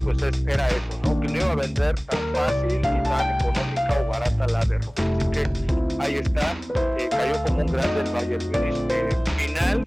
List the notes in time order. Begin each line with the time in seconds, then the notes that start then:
Already playing: C2 G4
0.19 closed hi-hat
0.33 closed hi-hat
0.54 kick, closed hi-hat
0.69 A#1, snare, closed hi-hat
0.91 closed hi-hat
1.04 D#3 A#3 D4, kick, closed hi-hat
1.28 closed hi-hat
1.40 D2, closed hi-hat
1.63 closed hi-hat
1.76 kick, closed hi-hat
1.97 muted upright bass stroke, closed hi-hat
2.11 D#2 A#4, snare, closed hi-hat
2.34 C5, closed hi-hat
2.48 C2 D5, closed hi-hat
2.70 closed hi-hat
2.83 G3 A3 D4 F5, kick, closed hi-hat
3.05 A5, closed hi-hat
3.19 G5, closed hi-hat
3.40 kick, closed hi-hat
3.55 C2, snare, closed hi-hat
3.76 F5, closed hi-hat
3.89 D5, kick, closed hi-hat
4.13 closed hi-hat
4.25 A1, kick, closed hi-hat
4.48 closed hi-hat
4.61 kick, closed hi-hat
4.82 muted upright bass stroke, closed hi-hat
4.97 F1 G3 A3 E4, snare, closed hi-hat
5.20 closed hi-hat, mid tom
5.34 closed hi-hat
5.45 floor tom
5.55 closed hi-hat
5.68 D2 C4 E4 F4, kick, closed hi-hat
5.90 closed hi-hat
6.04 closed hi-hat
6.25 kick, closed hi-hat
6.41 E2, snare, closed hi-hat
6.62 closed hi-hat
6.70 B4
6.75 E4 C5, kick, closed hi-hat
6.98 muted upright bass stroke, closed hi-hat
7.11 D2 A4 F5, closed hi-hat
7.34 closed hi-hat
7.47 E3 F3 C4, kick, closed hi-hat
7.68 closed hi-hat
7.82 F2 F#3 A3 D#4 F#4 D#5, snare, closed hi-hat
8.06 closed hi-hat
8.19 closed hi-hat
8.40 closed hi-hat
8.54 A#1 D3 A3 C4 F4 D5, kick, closed hi-hat
8.75 closed hi-hat
8.90 E4 C5, closed hi-hat
9.11 kick, closed hi-hat
9.26 D2, snare, closed hi-hat
9.47 closed hi-hat
9.61 D3 A3 C4, kick, closed hi-hat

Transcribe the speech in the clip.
pues es, era eso, ¿no? Que no iba a vender tan fácil y tan económica o barata la derrota. Así que ahí está, eh, cayó como un grande el Bayern Múnich. Eh, final,